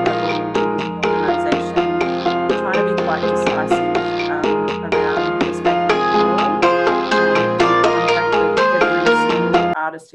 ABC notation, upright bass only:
X:1
M:4/4
L:1/8
Q:1/4=123
K:Fdor
V:1 name="Upright bass" clef=bass
B,,,3 F,,3 F,,2- | F,,3 F,,3 B,,,2- | B,,,3 F,,2 E,, F,,2- | F,,3 C,,3 B,,,2- |
B,,,3 E,,3 F,,2 |]